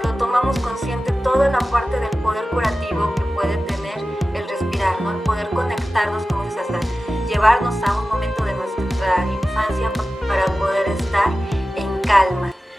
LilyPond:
<<
  \new Staff \with { instrumentName = "Analog synth lead" } { \time 4/4 \key c \phrygian \tempo 4 = 115 g'8 c''8 bes'4 g'4. aes'8~ | aes'8 bes'8 ees''8 bes'4. r8 aes'8~ | aes'8 c''8 bes'4 aes'4. aes'8~ | aes'8 c''8 bes'4 aes'4. c''8~ |
c''8 bes'4 c''8 ees''8 c''4 bes'8~ | bes'8 c''8 bes'8 g'2 f'8 | }
  \new Staff \with { instrumentName = "Synth pluck" } { \time 4/4 \key c \phrygian <g c' ees' g'>8. <g c' ees' g'>8. <g c' ees' bes'>8. r16 <g c' ees' g'>4~ <g c' ees' g'>16 r16 | <f bes ees' f'>8. <f bes ees' f'>8. <f bes ees' f'>8. r16 <f bes ees' f'>4~ <f bes ees' f'>16 r16 | <f aes c' f'>8. <f aes c' f'>8. <f aes c' f'>8. r16 <f aes c' f'>4~ <f aes c' f'>16 r16 | <f bes c' f'>8. <f bes c' f'>8. <f bes c' ees'>8. r16 <f bes c' f'>4~ <f bes c' f'>16 r16 |
<g c' ees' g'>8. <g c' ees' g'>8. <g c' ees' g'>8. r16 <g c' ees' g'>4~ <g c' ees' g'>16 r16 | <f bes ees' f'>8. <f bes ees' f'>8. <f bes ees' f'>8 <g c' e' g'>8 <g c' e' g'>4~ <g c' e' g'>16 r16 | }
  \new Staff \with { instrumentName = "Analog synth bass" } { \clef bass \time 4/4 \key c \phrygian c,8 r16 c,16 c,8 c,8 c,8 c,8 c,8 c,8 | ees,8 r16 ees,16 ees,8 ees,8 ees,8 ees,8 ees,8 ees,8 | f,8 r16 f,16 f,8 f,8 f,8 f,8 f,8 f,8 | bes,,8 r16 bes,,16 bes,,8 bes,,8 bes,,8 bes,,8 bes,,8 bes,,8 |
c,8 r16 c,16 c,8 c,8 c,8 c,8 c,8 c,8 | ees,8 r16 ees,16 ees,8 ees,8 c,8 c,8 c,8 c,8 | }
  \new DrumStaff \with { instrumentName = "Drums" } \drummode { \time 4/4 bd4 <bd sn>4 bd4 <bd sn>4 | bd4 <bd sn>4 bd4 <bd sn>4 | bd4 <bd sn>4 bd4 <bd sn>4 | bd4 <bd sn>4 bd4 <bd sn>4 |
bd4 <bd sn>4 bd4 <bd sn>4 | bd4 <bd sn>4 bd4 <bd sn>4 | }
>>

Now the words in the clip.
lo tomamos consciente, toda la parte del poder curativo que puede tener el respirar, ¿no? el poder conectarnos, como dices, hasta llevarnos a un momento de nuestra infancia para poder estar en calma.